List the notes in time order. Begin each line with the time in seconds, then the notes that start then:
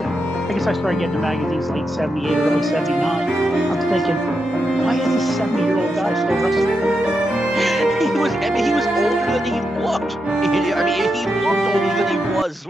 0.04 F1 F2 F3 A#4
0.33 F3 C4 F4
0.58 F1 F2 F3 A4
0.87 F3 G3 C4 F4
1.15 F1 F2 A3
1.42 F3 C4 F4
1.68 F1 F2 G3
1.97 F3 A3 C4 F4
2.24 A#1 D4 D5
2.50 F3 D4 F4
2.62 D#4 D#5
2.76 F3 D4 F4 F5
3.02 F3 D4 F4
3.26 F2 G4 G5
3.52 F3 D4 D#4 F4 D#5
3.77 F3 D4 F4 F5
4.03 F3 D4 F4
4.16 D4 D5
4.28 A1 C4 C5
4.53 F3 D#4 F4
4.79 F3 D#4 F4
5.04 F3 D#4 F4
5.29 A#1
5.54 F3 D4 A#4 D5
5.79 F3 D4 D#4 A#4 D#5
6.03 F3 D4 F4 A#4 F5
6.29 D#2 G4 G5
6.56 G3 D#4 A#4
6.68 A4 A5
6.80 G3 D#4 A#4 A#5
7.04 G3 D#4 A#4 D5 D6
7.30 A#2 C5 C6
7.56 G3 D#4 A#4
7.79 G3 D#4 A#4 A#5
8.05 G3 D#4 A#4
8.17 G4 G5
8.28 D2 F4 F5
8.54 G#3 F4 A#4
8.78 G#3 F4 A#4
9.03 G#3 F4 A#4
9.27 D#2
9.51 G3 D#4 A#4
9.76 G3 D#4 A#4
10.01 G3 D#4 A#4
10.25 D2 D4 D5
10.52 A3 F4 D5
10.63 D#4 D#5
10.74 A3 F4 D5 F5
10.98 A3 F4 A4 D5 A5
11.24 A#1 G4 G5
11.49 G3 G4 D5
11.74 G3 F4 G4 D5 F5
11.99 G3 G4 D5
12.12 D4 D5
12.23 C2 D#4 D#5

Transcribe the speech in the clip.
I guess I started getting the magazines late 78, early 79. I'm thinking, why is this 70 year old guy still wrestling? He was, I mean, he was older than he looked. I mean, he looked older than he was.